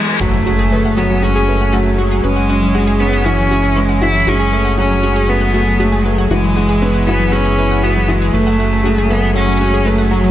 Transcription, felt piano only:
0, 0, Header, 1, 2, 480
1, 0, Start_track
1, 0, Key_signature, 3, "minor"
1, 0, Tempo, 508475
1, 192, Time_signature, 4, 2, 24, 8
1, 9726, End_track
2, 0, Start_track
2, 0, Title_t, "Felt piano"
2, 0, Program_c, 0, 0
2, 0, Control_c, 0, 64, 127
2, 0, Note_on_c, 0, 52, 105
2, 0, Note_on_c, 0, 56, 73
2, 0, Note_on_c, 0, 59, 104
2, 195, Note_on_c, 0, 54, 106
2, 202, Control_c, 0, 64, 0
2, 204, Note_off_c, 0, 52, 0
2, 208, Note_off_c, 0, 56, 0
2, 209, Note_off_c, 0, 59, 0
2, 330, Note_off_c, 0, 54, 0
2, 383, Control_c, 0, 64, 127
2, 436, Note_on_c, 0, 56, 75
2, 570, Note_off_c, 0, 56, 0
2, 670, Note_on_c, 0, 57, 99
2, 807, Note_off_c, 0, 57, 0
2, 919, Note_on_c, 0, 54, 97
2, 1052, Note_off_c, 0, 54, 0
2, 1156, Note_on_c, 0, 56, 87
2, 1382, Note_off_c, 0, 56, 0
2, 1402, Note_on_c, 0, 57, 102
2, 1533, Note_off_c, 0, 57, 0
2, 1637, Note_on_c, 0, 54, 98
2, 1771, Note_off_c, 0, 54, 0
2, 1883, Note_on_c, 0, 56, 94
2, 2105, Note_off_c, 0, 56, 0
2, 2118, Note_on_c, 0, 61, 104
2, 2125, Control_c, 0, 64, 0
2, 2300, Control_c, 0, 64, 127
2, 2343, Note_off_c, 0, 61, 0
2, 2362, Note_on_c, 0, 61, 97
2, 2585, Note_off_c, 0, 61, 0
2, 2598, Note_on_c, 0, 56, 102
2, 2823, Note_off_c, 0, 56, 0
2, 2838, Note_on_c, 0, 61, 93
2, 3063, Note_off_c, 0, 61, 0
2, 3076, Note_on_c, 0, 52, 90
2, 3210, Note_off_c, 0, 52, 0
2, 3315, Note_on_c, 0, 56, 82
2, 3450, Note_off_c, 0, 56, 0
2, 3560, Note_on_c, 0, 61, 104
2, 3692, Note_off_c, 0, 61, 0
2, 3798, Note_on_c, 0, 52, 97
2, 3931, Note_off_c, 0, 52, 0
2, 4037, Note_on_c, 0, 56, 106
2, 4043, Control_c, 0, 64, 0
2, 4237, Control_c, 0, 64, 127
2, 4262, Note_off_c, 0, 56, 0
2, 4271, Note_on_c, 0, 57, 101
2, 4408, Note_off_c, 0, 57, 0
2, 4517, Note_on_c, 0, 54, 107
2, 4651, Note_off_c, 0, 54, 0
2, 4753, Note_on_c, 0, 56, 102
2, 4980, Note_off_c, 0, 56, 0
2, 4993, Note_on_c, 0, 57, 93
2, 5214, Note_off_c, 0, 57, 0
2, 5228, Note_on_c, 0, 57, 110
2, 5458, Note_off_c, 0, 57, 0
2, 5473, Note_on_c, 0, 56, 104
2, 5700, Note_off_c, 0, 56, 0
2, 5716, Note_on_c, 0, 57, 98
2, 5942, Note_off_c, 0, 57, 0
2, 5957, Note_on_c, 0, 52, 110
2, 5962, Control_c, 0, 64, 0
2, 6091, Note_off_c, 0, 52, 0
2, 6113, Control_c, 0, 64, 127
2, 6200, Note_on_c, 0, 56, 77
2, 6332, Note_off_c, 0, 56, 0
2, 6439, Note_on_c, 0, 59, 97
2, 6572, Note_off_c, 0, 59, 0
2, 6683, Note_on_c, 0, 52, 99
2, 6814, Note_off_c, 0, 52, 0
2, 6917, Note_on_c, 0, 56, 92
2, 7142, Note_off_c, 0, 56, 0
2, 7161, Note_on_c, 0, 64, 81
2, 7384, Note_off_c, 0, 64, 0
2, 7400, Note_on_c, 0, 56, 77
2, 7624, Note_off_c, 0, 56, 0
2, 7632, Note_on_c, 0, 52, 97
2, 7860, Note_off_c, 0, 52, 0
2, 7870, Note_on_c, 0, 57, 100
2, 7882, Control_c, 0, 64, 0
2, 8039, Control_c, 0, 64, 127
2, 8094, Note_off_c, 0, 57, 0
2, 8108, Note_on_c, 0, 57, 101
2, 8338, Note_off_c, 0, 57, 0
2, 8345, Note_on_c, 0, 56, 102
2, 8576, Note_off_c, 0, 56, 0
2, 8582, Note_on_c, 0, 57, 99
2, 8815, Note_off_c, 0, 57, 0
2, 8822, Note_on_c, 0, 54, 91
2, 8964, Note_off_c, 0, 54, 0
2, 9061, Note_on_c, 0, 56, 85
2, 9203, Note_off_c, 0, 56, 0
2, 9301, Note_on_c, 0, 57, 104
2, 9443, Note_off_c, 0, 57, 0
2, 9542, Note_on_c, 0, 54, 102
2, 9683, Note_off_c, 0, 54, 0
2, 9726, End_track
0, 0, End_of_file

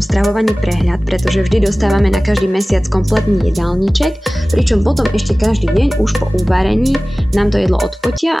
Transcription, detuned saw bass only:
0, 0, Header, 1, 2, 480
1, 0, Start_track
1, 0, Key_signature, 5, "minor"
1, 0, Tempo, 472441
1, 817, Time_signature, 4, 2, 24, 8
1, 8307, End_track
2, 0, Start_track
2, 0, Title_t, "Detuned saw bass"
2, 0, Program_c, 0, 39
2, 579, Note_on_c, 0, 32, 80
2, 1190, Note_off_c, 0, 32, 0
2, 1207, Note_on_c, 0, 35, 86
2, 1525, Note_off_c, 0, 35, 0
2, 1538, Note_on_c, 0, 32, 96
2, 1763, Note_off_c, 0, 32, 0
2, 1777, Note_on_c, 0, 37, 92
2, 2260, Note_on_c, 0, 35, 81
2, 2275, Note_off_c, 0, 37, 0
2, 2397, Note_off_c, 0, 35, 0
2, 2739, Note_on_c, 0, 32, 101
2, 3699, Note_on_c, 0, 27, 103
2, 3714, Note_off_c, 0, 32, 0
2, 3837, Note_off_c, 0, 27, 0
2, 4418, Note_on_c, 0, 39, 79
2, 5029, Note_off_c, 0, 39, 0
2, 5049, Note_on_c, 0, 30, 81
2, 5366, Note_off_c, 0, 30, 0
2, 5379, Note_on_c, 0, 39, 96
2, 5604, Note_off_c, 0, 39, 0
2, 5617, Note_on_c, 0, 32, 91
2, 6326, Note_off_c, 0, 32, 0
2, 6337, Note_on_c, 0, 32, 80
2, 6563, Note_off_c, 0, 32, 0
2, 6578, Note_on_c, 0, 27, 99
2, 7537, Note_on_c, 0, 34, 104
2, 7552, Note_off_c, 0, 27, 0
2, 7676, Note_off_c, 0, 34, 0
2, 8261, Note_on_c, 0, 34, 78
2, 8307, Note_off_c, 0, 34, 0
2, 8307, End_track
0, 0, End_of_file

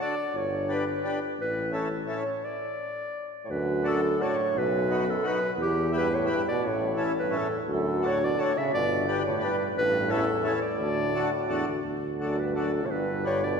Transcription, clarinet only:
0, 0, Header, 1, 2, 480
1, 0, Start_track
1, 0, Key_signature, 2, "major"
1, 0, Tempo, 351494
1, 455, Time_signature, 3, 2, 24, 8
1, 5734, Tempo, 346620
1, 14374, Tempo, 351906
1, 18675, End_track
2, 0, Start_track
2, 0, Title_t, "Clarinet"
2, 0, Program_c, 0, 71
2, 22, Note_on_c, 0, 74, 98
2, 505, Note_on_c, 0, 73, 86
2, 525, Note_off_c, 0, 74, 0
2, 998, Note_on_c, 0, 71, 89
2, 1019, Note_off_c, 0, 73, 0
2, 1679, Note_off_c, 0, 71, 0
2, 1929, Note_on_c, 0, 71, 93
2, 2348, Note_off_c, 0, 71, 0
2, 2381, Note_on_c, 0, 69, 79
2, 2703, Note_off_c, 0, 69, 0
2, 2854, Note_on_c, 0, 73, 81
2, 3336, Note_on_c, 0, 74, 75
2, 3357, Note_off_c, 0, 73, 0
2, 4543, Note_off_c, 0, 74, 0
2, 4704, Note_on_c, 0, 73, 59
2, 4792, Note_on_c, 0, 71, 96
2, 4812, Note_off_c, 0, 73, 0
2, 5266, Note_off_c, 0, 71, 0
2, 5294, Note_on_c, 0, 69, 100
2, 5760, Note_on_c, 0, 73, 96
2, 5781, Note_off_c, 0, 69, 0
2, 6262, Note_on_c, 0, 71, 106
2, 6283, Note_off_c, 0, 73, 0
2, 6985, Note_on_c, 0, 69, 91
2, 7005, Note_off_c, 0, 71, 0
2, 7221, Note_on_c, 0, 71, 102
2, 7242, Note_off_c, 0, 69, 0
2, 7553, Note_off_c, 0, 71, 0
2, 7700, Note_on_c, 0, 67, 100
2, 8116, Note_off_c, 0, 67, 0
2, 8188, Note_on_c, 0, 71, 113
2, 8429, Note_on_c, 0, 73, 91
2, 8450, Note_off_c, 0, 71, 0
2, 8631, Note_off_c, 0, 73, 0
2, 8650, Note_on_c, 0, 71, 93
2, 8851, Note_off_c, 0, 71, 0
2, 8898, Note_on_c, 0, 74, 97
2, 9124, Note_on_c, 0, 73, 90
2, 9144, Note_off_c, 0, 74, 0
2, 9583, Note_off_c, 0, 73, 0
2, 9877, Note_on_c, 0, 71, 88
2, 10131, Note_on_c, 0, 69, 94
2, 10152, Note_off_c, 0, 71, 0
2, 10460, Note_off_c, 0, 69, 0
2, 10608, Note_on_c, 0, 69, 89
2, 11089, Note_on_c, 0, 73, 107
2, 11110, Note_off_c, 0, 69, 0
2, 11337, Note_on_c, 0, 74, 95
2, 11358, Note_off_c, 0, 73, 0
2, 11552, Note_on_c, 0, 73, 109
2, 11573, Note_off_c, 0, 74, 0
2, 11793, Note_on_c, 0, 76, 96
2, 11813, Note_off_c, 0, 73, 0
2, 12008, Note_off_c, 0, 76, 0
2, 12023, Note_on_c, 0, 74, 119
2, 12452, Note_off_c, 0, 74, 0
2, 12747, Note_on_c, 0, 73, 79
2, 12949, Note_off_c, 0, 73, 0
2, 12990, Note_on_c, 0, 71, 92
2, 13302, Note_off_c, 0, 71, 0
2, 13462, Note_on_c, 0, 71, 125
2, 13921, Note_on_c, 0, 69, 107
2, 13942, Note_off_c, 0, 71, 0
2, 14386, Note_off_c, 0, 69, 0
2, 14405, Note_on_c, 0, 69, 104
2, 14506, Note_off_c, 0, 69, 0
2, 14622, Note_on_c, 0, 74, 102
2, 16008, Note_off_c, 0, 74, 0
2, 16804, Note_on_c, 0, 69, 78
2, 17039, Note_on_c, 0, 71, 75
2, 17060, Note_off_c, 0, 69, 0
2, 17266, Note_on_c, 0, 69, 77
2, 17287, Note_off_c, 0, 71, 0
2, 17669, Note_on_c, 0, 73, 76
2, 17690, Note_off_c, 0, 69, 0
2, 17740, Note_on_c, 0, 71, 96
2, 17760, Note_off_c, 0, 73, 0
2, 18218, Note_off_c, 0, 71, 0
2, 18229, Note_on_c, 0, 73, 104
2, 18465, Note_on_c, 0, 74, 88
2, 18486, Note_off_c, 0, 73, 0
2, 18675, Note_off_c, 0, 74, 0
2, 18675, End_track
0, 0, End_of_file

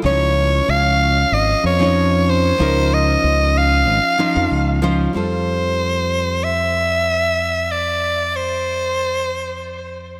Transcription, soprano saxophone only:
0, 0, Header, 1, 2, 480
1, 0, Start_track
1, 0, Tempo, 638298
1, 32, Time_signature, 4, 2, 24, 8
1, 7669, End_track
2, 0, Start_track
2, 0, Title_t, "Soprano saxophone"
2, 0, Program_c, 0, 64
2, 40, Note_on_c, 0, 73, 105
2, 524, Note_on_c, 0, 77, 110
2, 536, Note_off_c, 0, 73, 0
2, 1004, Note_on_c, 0, 75, 109
2, 1015, Note_off_c, 0, 77, 0
2, 1238, Note_off_c, 0, 75, 0
2, 1246, Note_on_c, 0, 73, 105
2, 1723, Note_on_c, 0, 72, 100
2, 1734, Note_off_c, 0, 73, 0
2, 2207, Note_on_c, 0, 75, 104
2, 2218, Note_off_c, 0, 72, 0
2, 2687, Note_on_c, 0, 77, 104
2, 2699, Note_off_c, 0, 75, 0
2, 3640, Note_off_c, 0, 77, 0
2, 3878, Note_on_c, 0, 72, 89
2, 4838, Note_on_c, 0, 76, 116
2, 4849, Note_off_c, 0, 72, 0
2, 5799, Note_on_c, 0, 74, 89
2, 5811, Note_off_c, 0, 76, 0
2, 6283, Note_on_c, 0, 72, 83
2, 6294, Note_off_c, 0, 74, 0
2, 7477, Note_off_c, 0, 72, 0
2, 7669, End_track
0, 0, End_of_file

